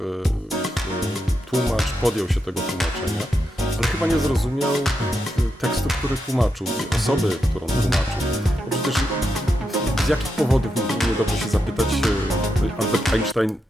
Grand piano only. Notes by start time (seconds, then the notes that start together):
0.51 F#3 A#3 C#4 D#4
0.89 F#3 A#3 C#4 D#4
1.53 F#3 A#3 C#4 D#4
2.56 F#3 A#3 C#4 D#4
2.94 F#3 A#3 C#4 F#4
3.58 F#3 A#3 C#4 D#4
4.10 F#3 A#3 C#4 D#4
4.61 F#3 A#3 C#4 D#4
5.00 F#3 A#3 C#4 D#4
5.64 F#3 A#3 C#4 D#4
6.66 F#3 A#3 C#4 D#4
7.04 F#3 A#3 C#4 F#4
7.68 F#3 A#3 C#4 D#4
8.20 F#3 A#3 C#4 D#4
8.71 F3 G#3 C4 D#4
9.10 F3 G#3 C4 D#4
9.74 F3 G#3 C4 D#4
10.76 F3 G#3 C4 D#4
11.15 F3 G#3 C4 G#4
11.79 F3 G#3 C4 D#4
12.30 F3 G#3 C4 D#4
12.81 F3 G#3 C4 D#4
13.20 F3 G#3 C4 D#4